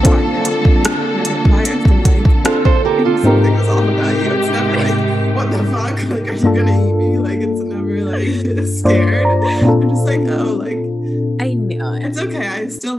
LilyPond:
<<
  \new Staff \with { instrumentName = "Steel-string acoustic guitar" } { \time 4/4 \key bes \major \tempo 4 = 75 r2. <f' a'>16 <a' c''>16 <g' bes'>16 <f' a'>16~ | <f' a'>16 r2. r8. | r1 | r1 | }
  \new Staff \with { instrumentName = "FM electric piano" } { \time 4/4 \key bes \major << { r1 | r1 | r2. d''8 bes''8 | r1 | } \\ { <c' d' f' a'>2. <c' d' f' a'>4 | <aes, c' ees' g' bes'>1 | <g, bes d' f' a'>2. <g, bes d' f' c''>4 | <bes, c' d' f' a'>1 | } >> }
  \new Staff \with { instrumentName = "String section" } { \time 4/4 \key bes \major <d bes a'>1 | <c aes g'>1 | r1 | r1 | }
  \new DrumStaff \with { instrumentName = "Drums" } \drummode { \time 4/4 <hh bd>8 hh16 bd16 <hh ss>8 hh16 bd16 hh16 bd16 <hh bd>16 bd16 <hh ss>16 bd8. | r4 r4 r4 r4 | r4 r4 r4 r4 | r4 r4 r4 r4 | }
>>